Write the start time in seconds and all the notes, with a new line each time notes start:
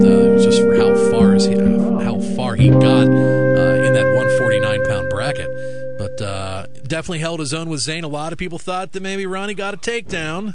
Already playing: G3 A#3 A#4
0.78 G4
1.21 G3
1.66 A#3
2.59 C3 C4 C5
2.64 D#4
2.68 G4 C5